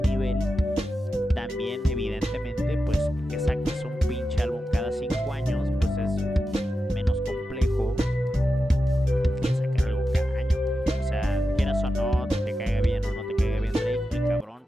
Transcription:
<<
  \new Staff \with { instrumentName = "Soft synth lead" } { \time 4/4 \key g \major \tempo 4 = 83 e''8 d''8 c''8 b'8 g'4 b'8 d''8 | d''8 b'8 c''8 c''8 b'4 e''8 d''8 | e''8 d''8 c''8 b'8 g'4 b'8 d''8 | d''8 b'8 c''8 b'8 c''4 e''8 d''8 |
e''8 d''8 c''8 b'8 g'4 b'8 d''8 | }
  \new Staff \with { instrumentName = "Clean electric guitar" } { \time 4/4 \key g \major g8 fis'4 r8 b'4 b'8 d'8 | d8 fis'8 c''8 fis'4 fis'8 c''8 d'8 | g8 fis'4 r8 b'4 b'8 c8 | c8 g'4 g'8 c''8 g'8 c''8 d'8 |
g8 fis'4 r8 b'8 e'16 fis'16 a'16 b'16 d'8 | }
  \new Staff \with { instrumentName = "Upright bass" } { \clef bass \time 4/4 \key g \major g,,8. d,16 g,8 g,,8. r16 g,,8 a,,8 b,,8 | d,8. d,16 d8 d,8. r16 d,8 a,,8 c,8 | g,,8. d,16 g,8 g,,8. r16 g,,8 b,,8 c,8 | c,8. c,16 c8 c,4. c,8 g,,8 |
g,,8. d,16 g,8 g,,8. r16 g,,8 a,,8 b,,8 | }
  \new DrumStaff \with { instrumentName = "Drums" } \drummode { \time 4/4 <hh bd>8 hh16 bd16 <hh sn>8 hh16 bd16 hh8 <hh bd>8 <hh sn>8 hh8 | <hh bd>8 hh16 bd16 <hh sn>8 <hh bd>8 <hh bd>8 <hh bd>8 <hh sn>8 hh8 | <hh bd>8 hh16 bd16 <hh sn>8 hh16 bd16 hh8 <hh bd>8 <hh sn>8 hh8 | <hh bd>8 hh16 bd16 <hh sn>8 <hh bd>8 <hh bd>8 <hh bd>8 <hh sn>8 hh8 |
<hh bd>8 hh16 bd16 <hh sn>8 hh16 bd16 hh8 <hh bd>8 <hh sn>8 hh8 | }
>>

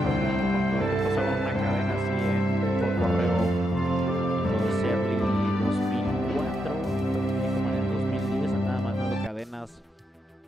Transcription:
<<
  \new Staff \with { instrumentName = "Violin section" } { \time 4/4 \key c \major \tempo 4 = 79 g''4 a''4 g''8 e''8 e''4 | f''4 f''4 e''4 d''4 | e''4 e''2~ e''8 g''16 a''16 | }
  \new Staff \with { instrumentName = "Clarinet" } { \time 4/4 \key c \major c''4 a'8 b'8 c''4. a'16 b'16 | a'8. r16 f'8 g'8 a'4 g'8 b8 | b4 c'2~ c'8 r8 | }
  \new Staff \with { instrumentName = "Viola section" } { \time 4/4 \key c \major << { e'2. e'4 | a'4 a'4 g'4 g'4 | g'4 g'2~ g'8 r8 | } \\ { c'8 e'4. e'4 c'4 | c'4 c'4 c'4 b4 | c'4 c'2~ c'8 r8 | } >> }
  \new Staff \with { instrumentName = "Grand piano" } { \clef bass \time 4/4 \key c \major c,8 g8 g,8 c'8 g,8 g8 g,8 c'8 | f,8 a8 c8 c'8 g,8 <c' e'>8 g,8 <b d'>8 | c,8 g8 g,8 c'8 g,8 g8 g,8 c'8 | }
  \new Staff \with { instrumentName = "Cello section" } { \clef bass \time 4/4 \key c \major c1 | f,2 g,2 | c2.~ c8 r8 | }
>>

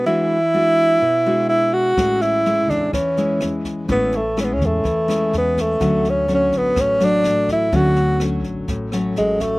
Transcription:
<<
  \new Staff \with { instrumentName = "Tenor saxophone" } { \time 4/4 \key a \major \tempo 4 = 125 e'2. e'8 fis'8~ | fis'8 e'4 d'8 cis'4. r8 | b8 a8 cis'32 b32 cis'16 a4. b8 a8~ | a8 cis'8 cis'8 b8 cis'8 d'4 e'8 |
fis'4 r2 gis8 a8 | }
  \new Staff \with { instrumentName = "Nylon-string guitar" } { \time 4/4 \key a \major << { <gis d' fis'>8 r8 <gis d' fis'>4 r8 <gis d' fis'>4. | <gis cis' e'>4 <gis cis' e'>4 r8 <gis cis' e'>4. | <gis cis' e'>8 r8 <gis cis' e'>4 r8 <gis cis' e'>4. | <fis a cis'>4 <fis a cis'>4. <fis a>4. |
<fis a cis'>4 <fis a cis'>4. <fis a cis'>4. | } \\ { e2 b,2 | a,2 e2 | a,2 e2 | d2 a,2 |
d2 a,2 | } >> }
  \new Staff \with { instrumentName = "Upright bass" } { \clef bass \time 4/4 \key a \major r1 | a,,4. e,8 e,4 e,4 | a,,4. e,8 e,4 e,4 | d,4. a,,8 a,,4 a,,4 |
d,4. a,,8 a,,4 a,,4 | }
  \new DrumStaff \with { instrumentName = "Drums" } \drummode { \time 4/4 r4 r4 r4 r4 | <bd ss sn>8 sn8 sn8 <bd sn>8 <bd ss sn>8 sn8 <ss sn>8 <bd sn>8 | <bd sn>8 sn8 <ss sn>8 <bd sn>8 <bd sn>8 <ss sn>8 sn8 <bd sn>8 | <bd ss sn>8 sn8 sn8 <bd sn>8 <bd ss sn>8 sn8 <ss sn>8 <bd sn>8 |
<bd sn>8 sn8 <ss sn>8 <bd sn>8 <bd sn>8 <ss sn>8 sn8 <bd sn>8 | }
>>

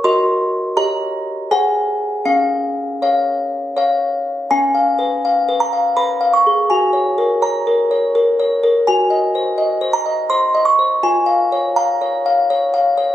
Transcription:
\new Staff \with { instrumentName = "Music box" } { \time 3/4 \key des \major \tempo 4 = 82 << { c'''4 bes''4 aes''4 | f''2~ f''8 r8 | aes''4. bes''8 ces'''8 des'''8 | aes''4 bes''2 |
aes''4. bes''8 c'''8 des'''8 | aes''4 bes''2 | } \\ { <ges' bes' ees''>4 <g' des'' ees''>4 <aes' c'' ges''>4 | des'4 <des'' f''>4 <des'' f''>4 | \tuplet 3/2 { des'8 f''8 ces''8 f''8 ces''8 f''8 ces''8 f''8 aes'8 } | \tuplet 3/2 { ges'8 des''8 bes'8 des''8 bes'8 des''8 bes'8 des''8 bes'8 } |
\tuplet 3/2 { ges'8 ees''8 c''8 ees''8 c''8 ees''8 c''8 ees''8 c''8 } | \tuplet 3/2 { f'8 f''8 des''8 f''8 des''8 f''8 des''8 f''8 des''8 } | } >> }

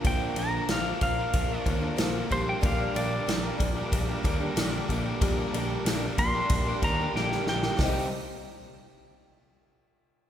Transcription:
<<
  \new Staff \with { instrumentName = "Pedal steel guitar" } { \time 4/4 \key g \phrygian \tempo 4 = 93 g''8 bes''8 f''8 f''4 r4 c''16 g''16 | f''8 d''2 r4. | r4. c'''4 bes''8 g''8 g''8 | r1 | }
  \new Staff \with { instrumentName = "Accordion" } { \time 4/4 \key g \phrygian r1 | <g d' bes'>1~ | <g d' bes'>1 | <g ees' c''>8 r2. r8 | }
  \new Staff \with { instrumentName = "Overdriven electric guitar" } { \time 4/4 \key g \phrygian <bes, d bes d' f'>8 <d bes d' f'>8 <bes, d bes d' f'>16 <bes d' f'>8 <bes d' f'>8 <bes d' f'>16 <d bes d' f'>16 <bes d' f'>16 <bes, d bes d' f'>8 <bes, d g d' g'>16 <g d' g'>16 | <bes, d g d' g'>8 <d g d' g'>8 <bes, d g d' g'>16 <g d' g'>8 <g d' g'>8 <g d' g'>16 <d g d' g'>16 <g d' g'>16 <bes, d g d' g'>8 <d g d' g'>16 <g d' g'>16 | <bes, d g d' g'>8 <d g d' g'>8 <bes, d g d' g'>16 <g d' g'>8 <g d' g'>8 <g d' g'>16 <d g d' g'>16 <g d' g'>16 <bes, d g d' g'>8 <d g d' g'>16 <g d' g'>16 | <c ees g ees' g'>8 r2. r8 | }
  \new Staff \with { instrumentName = "Steel-string acoustic guitar" } { \time 4/4 \key g \phrygian <bes, d f bes d' bes'>8 <f bes d' bes'>8 <bes, d f bes d' bes'>16 <f bes d' bes'>16 <f bes d' bes'>16 <f bes d' bes'>8 <f bes d' bes'>16 <f bes d' bes'>16 <f bes d' bes'>16 <bes, d f bes d' bes'>8 <g bes d' bes'>8 | <bes, d g bes d' bes'>8 <g bes d' bes'>8 <bes, d g bes d' bes'>16 <g bes d' bes'>16 <g bes d' bes'>16 <g bes d' bes'>8 <g bes d' bes'>16 <g bes d' bes'>16 <g bes d' bes'>16 <bes, d g bes d' bes'>8 <g bes d' bes'>8 | <bes, d g bes d' bes'>8 <g bes d' bes'>8 <bes, d g bes d' bes'>16 <g bes d' bes'>16 <g bes d' bes'>16 <g bes d' bes'>8 <g bes d' bes'>16 <g bes d' bes'>16 <g bes d' bes'>16 <bes, d g bes d' bes'>8 <g bes d' bes'>8 | <c g c' ees' g'>8 r2. r8 | }
  \new Staff \with { instrumentName = "Picked electric bass" } { \clef bass \time 4/4 \key g \phrygian bes,,8 bes,,8 bes,,8 bes,,8 bes,,8 ees,8 bes,,8 bes,,8 | bes,,8 bes,,8 bes,,8 bes,,8 bes,,8 ees,8 bes,,8 bes,,8 | bes,,8 bes,,8 bes,,8 bes,,8 bes,,8 ees,8 bes,,8 bes,,8 | c,8 r2. r8 | }
  \new DrumStaff \with { instrumentName = "Drums" } \drummode { \time 4/4 <bd cymr>8 cymr8 <cymr sn>8 <bd cymr>8 <bd cymr>8 <bd cymr>8 <cymr sn>8 <bd cymr>8 | <bd cymr>8 cymr8 <cymr sn>8 <bd cymr>8 <bd cymr>8 <bd cymr>8 <cymr sn>8 <bd cymr>8 | <bd cymr>8 cymr8 <cymr sn>8 <bd cymr>8 <bd cymr>8 <bd cymr>8 sn16 sn16 sn16 sn16 | <hho bd sn>4 r4 r4 r4 | }
>>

